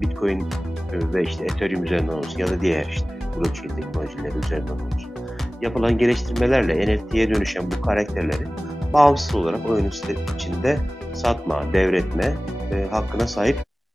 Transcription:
<<
  \new Staff \with { instrumentName = "String machine" } { \time 4/4 \key e \dorian \tempo 4 = 123 << { r1 | r1 | r1 | r1 |
<e'' g'' e'''>1~ | <e'' g'' e'''>1 | <d'' fis'' d'''>1 | } \\ { r1 | r1 | r1 | r1 |
b'1~ | b'1~ | b'1 | } >> }
  \new Staff \with { instrumentName = "Synth arpeggio sound" } { \time 4/4 \key e \dorian b16 e'16 g'16 b'16 b16 e'16 g'16 b'16 b16 e'16 g'16 b'16 b16 e'16 g'16 b'16 | b16 e'16 g'16 b'16 b16 e'16 g'16 b'16 b16 e'16 g'16 b'16 b16 e'16 g'16 b'16 | b16 d'16 fis'16 b'16 b16 d'16 fis'16 b'16 b16 d'16 fis'16 b'16 b16 d'16 fis'16 b'16 | b16 d'16 fis'16 b'16 b16 d'16 fis'16 b'16 b16 d'16 fis'16 b'16 b16 d'16 fis'16 b'16 |
b16 e'16 g'16 b'16 b16 e'16 g'16 b'16 b16 e'16 g'16 b'16 b16 e'16 g'16 b'16 | b16 e'16 g'16 b'16 b16 e'16 g'16 b'16 b16 e'16 g'16 b'16 b16 e'16 g'16 b'16 | b16 d'16 fis'16 b'16 b16 d'16 fis'16 b'16 b16 d'16 fis'16 b'16 b16 d'16 fis'16 b'16 | }
  \new Staff \with { instrumentName = "Analog polysynth" } { \time 4/4 \key e \dorian <g b e' b'>8. <g b e' b'>2.~ <g b e' b'>16 | <g b e' b'>8. <g b e' b'>2.~ <g b e' b'>16 | <fis b d' b'>8. <fis b d' b'>2.~ <fis b d' b'>16 | <fis b d' b'>8. <fis b d' b'>4.~ <fis b d' b'>16 <fis b d' b'>4 <fis b d' b'>8 |
<g b e' b'>8. <g b e' b'>2.~ <g b e' b'>16 | <g b e' b'>8. <g b e' b'>2.~ <g b e' b'>16 | <fis b d' b'>8. <fis b d' b'>2.~ <fis b d' b'>16 | }
  \new Staff \with { instrumentName = "Analog synth bass" } { \clef bass \time 4/4 \key e \dorian e,16 r16 d,16 e,16 e,16 e,16 e,16 e,16 e,16 r16 e,16 e,16 e,16 r16 e,16 e,16 | e,16 r16 e,16 e,16 e,16 e,16 e,16 e,16 e,,16 r16 e,,16 e,,16 d,16 r16 d,16 d,16 | b,,16 r16 a,,16 b,,16 b,,16 b,,16 b,,16 b,,16 b,,16 r16 b,,16 b,,16 b,,16 r16 b,,16 b,,16 | b,,16 r16 b,,16 b,,16 b,,16 b,,16 b,,16 b,,16 b,,16 r16 fis,,16 b,,16 a,,16 r16 a,,16 b,,16 |
e,16 r16 d,16 e,16 e,16 e,16 e,16 e,16 e,16 r16 e,16 e,16 e,16 r16 e,16 e,16 | e,16 r16 e,16 e,16 e,16 e,16 e,16 e,16 e,,16 r16 e,,16 e,,16 d,16 r16 d,16 d,16 | b,,16 r16 a,,16 b,,16 b,,16 b,,16 b,,16 b,,16 b,,16 r16 b,,16 b,,16 b,,16 r16 b,,16 b,,16 | }
  \new DrumStaff \with { instrumentName = "Drums" } \drummode { \time 4/4 <hh bd>16 hh16 hh16 hh16 <hc hh bd>16 hh16 hh16 hh16 <hh bd>16 hh16 hh16 hh16 <hc hh bd>16 hh16 hh16 hh16 | <hh bd>16 hh16 <hc hh>16 hh16 <hc hh bd>16 hh16 hh16 hh16 <hh bd>16 hh16 hh16 hh16 <hc hh bd>16 hh16 hh16 hh16 | <hh bd>16 hh16 hh16 hh16 <hc hh bd>16 hh16 hh16 hh16 <hh bd>16 hh16 hh16 hh16 <hc hh bd>16 hh16 hh16 hh16 | <hh bd>16 hh16 <hc hh>16 hh16 <hc hh bd>16 hh16 hh16 hh16 <hh bd>16 hh16 <hh bd>16 hh16 <hc hh bd>16 <hc hh>16 hh16 <hc hh>16 |
<hh bd>16 hh16 <hh tommh>16 hh16 <hc hh bd>16 <hh tommh>16 <hh tommh>16 hh16 <hh bd>16 hh16 hh16 hh16 <hc hh bd>16 hh16 hh16 hh16 | <hh bd>16 hh16 <hc hh tommh>16 hh16 <hc hh bd>16 <hh tommh>16 <hh tommh>16 hh16 <hh bd>16 hh16 hh16 hh16 <hc hh bd>16 hh16 hh16 hh16 | <hh bd>16 hh16 <hh tommh>16 hh16 <hc hh bd>16 <hh tommh>16 <hh tommh>16 hh16 <hh bd>16 hh16 hh16 hh16 <hc hh bd>16 hh16 hh16 hh16 | }
>>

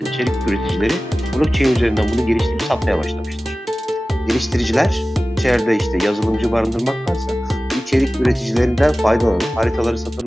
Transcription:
<<
  \new Staff \with { instrumentName = "Nylon-string guitar" } { \time 4/4 \key d \phrygian \tempo 4 = 141 g'8 a'8 a'8 g'8 f'8. g'16 ees'8 r8 | f'8 g'8 a'8 bes'8 a'8. g'16 f'8 r8 | g'8 a'8 a'8 g'8 f'8. g'16 a'8 r8 | f'8 g'8 a'8 bes'8 a'8. g'16 f'8 r8 |
g'8 a'8 a'8 g'8 f'8. g'16 ees'8 r8 | f'8 g'8 a'8 bes'8 a'8. g'16 f'8 r8 | }
  \new Staff \with { instrumentName = "Ambient pad" } { \time 4/4 \key d \phrygian <c c' ees' g'>1 | r1 | r1 | r1 |
r1 | r1 | }
  \new Staff \with { instrumentName = "808-style bass" } { \clef bass \time 4/4 \key d \phrygian c8 c,4 c,8 r8 c,8 c,8 r8 | d,8 d,4 d,8 d16 d,16 d,4.~ | d,16 r4 r16 d,4 d,8 a,16 d,8. | c,8 c,8 r8 c,8 r8 c,4~ c,16 c16~ |
c8 c,4 c,8 r8 c,8. c8. | d,8 d,4 d,8 d16 d,16 d,4. | }
  \new DrumStaff \with { instrumentName = "Drums" } \drummode { \time 4/4 \tuplet 3/2 { hh16 r16 r16 <hh bd>16 hh16 hh16 } hh8 <hh bd>16 ss16 \tuplet 3/2 { <hh sn>16 r16 r16 <hh bd>16 hh16 hh16 } <hh bd>16 bd16 <hho bd>16 sn16 | <hh bd>8 <hh bd>32 hh32 hh32 hh32 hh8 <hh bd>8 <hh sn>8 <hh bd>8 \tuplet 3/2 { hh16 r16 r16 hh16 hh16 hh16 } | hh8 hh32 hh32 hh32 hh32 hh8 <hh bd>8 <hh sn>8 <hh bd>8 hh16 bd16 hho8 | <hh bd>8 <hh bd>32 hh32 hh32 hh32 hh8 <hh bd>8 <hh sn>8 <hh bd>8 \tuplet 3/2 { hh16 r16 r16 hh16 hh16 hh16 } |
\tuplet 3/2 { hh16 r16 r16 <hh bd>16 hh16 hh16 } hh8 <hh bd>8 \tuplet 3/2 { <hh sn>16 r16 r16 <hh bd>16 hh16 hh16 } hh16 bd16 hho8 | <hh bd>8 <hh bd>32 hh32 hh32 hh32 hh8 <hh bd>8 <hh sn>8 <hh bd>8 \tuplet 3/2 { hh16 r16 r16 hh16 hh16 r16 } | }
>>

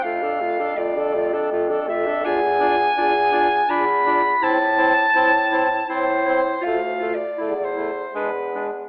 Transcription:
<<
  \new Staff \with { instrumentName = "Soprano saxophone" } { \time 3/4 \key a \minor \tempo 4 = 82 f''4 d''4 r8 e''8 | gis''2 b''4 | a''2 c''4 | \tuplet 3/2 { f''4 d''8~ d''8 c''4 } b'8 r8 | }
  \new Staff \with { instrumentName = "Clarinet" } { \time 3/4 \key a \minor f'16 a'16 f'16 a'16 f'16 a'16 f'16 a'16 f'16 a'16 f'16 a'16 | f'8 f'8 f'8 f'8 f'8 f'8 | e'8 e'8 e'8 e'8 e'8 e'8 | f'8 f'8 e'8 e'8 d'8 d'8 | }
  \new Staff \with { instrumentName = "Tenor saxophone" } { \time 3/4 \key a \minor a16 d'16 a16 d'16 a16 d'16 a16 d'16 a16 d'16 a16 d'16 | d'8 d'8 d'8 d'8 d'8 d'8 | c'8 c'8 c'8 c'8 c'8 c'8 | a8 a8 a8 a8 gis8 gis8 | }
  \new Staff \with { instrumentName = "Bass clarinet" } { \clef bass \time 3/4 \key a \minor f,2. | e,4 e,4 e,4 | a,4 a,4 a,4 | d,4 e,4 e,4 | }
>>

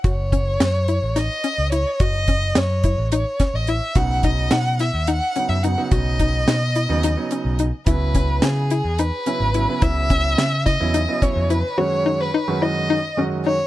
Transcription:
<<
  \new Staff \with { instrumentName = "Violin" } { \time 7/8 \key b \mixolydian \tempo 4 = 107 cis''2 dis''4 cis''8 | dis''4 cis''4 cis''8. dis''16 e''8 | fis''8 dis''8 fis''8 e''8 fis''8. e''16 fis''8 | dis''2. r8 |
b'4 gis'4 b'4. | e''4. dis''4 cis''8 b'8 | cis''8. b'8. dis''4 r8 cis''8 | }
  \new Staff \with { instrumentName = "Synth arpeggio sound" } { \time 7/8 \key b \mixolydian fis'8 cis'8 cis'8 e'8 dis'8 cis'8 e'8 | fis'8 cis'8 cis'8 e'8 dis'8 cis'8 e'8 | fis'8 dis'8 dis'8 e'8 dis'8 cis'8 dis'8 | fis'8 dis'8 dis'8 e'8 dis'8 cis'8 dis'8 |
e'8 cis'8 cis'8 e'8 dis'8 cis'8 e'8 | e'8 cis'8 cis'8 e'8 dis'8 cis'8 e'8 | fis'8 dis'8 dis'8 e'8 dis'8 cis'8 dis'8 | }
  \new Staff \with { instrumentName = "Grand piano" } { \clef bass \time 7/8 \key b \mixolydian r2. r8 | r2. r8 | <cis fis b dis'>4. r4 <cis fis b dis'>16 r16 <cis fis b dis'>16 <cis fis b dis'>16~ | <cis fis b dis'>4~ <cis fis b dis'>16 r8 <cis fis b dis'>16 r16 <cis fis b dis'>8. r8 |
<cis fis b e'>4. r4 <cis fis b e'>16 r16 <cis fis b e'>16 <cis fis b e'>16~ | <cis fis b e'>4~ <cis fis b e'>16 r8 <cis fis b e'>16 r16 <cis fis b e'>8. r8 | <fis, dis gis cis' fis'>8. r8 <fis, dis gis cis' fis'>8. r8 <fis, dis gis cis' fis'>8. r16 | }
  \new Staff \with { instrumentName = "Picked electric bass" } { \clef bass \time 7/8 \key b \mixolydian fis,,4 fis,8. a,,8 r8 cis,8 r16 | fis,,4 fis,8. a,,8 r8 a,,8 r16 | b,,4 b,8. dis,8 r8 fis,8 r16 | b,,4 b,8. dis,8 r8 b,,8 r16 |
cis,4 cis8. e,8 r8 gis,,8 r16 | cis,4 cis8. e,8 r8 eis,8 r16 | r2. r8 | }
  \new DrumStaff \with { instrumentName = "Drums" } \drummode { \time 7/8 <hh bd>8 <hh bd>8 <hh sn>8 hh8 <hh sn>8 hh8 hh8 | <hh bd>8 <hh bd>8 <hh sn>8 <hh bd>8 hh8 <hh bd sn>8 hh8 | <hh bd>8 <hh bd>8 <hh sn>8 <hh sn>8 hh8 hh8 hh8 | <hh bd>8 <hh bd>8 <hh sn>8 hh8 hh8 hh8 hh8 |
<hh bd>8 <hh bd>8 <hh sn>8 hh8 hh8 hh8 hh8 | <hh bd>8 <hh bd>8 <hh sn>8 <hh bd sn>8 hh8 <hh bd>8 hh8 | r4 r4 r4. | }
>>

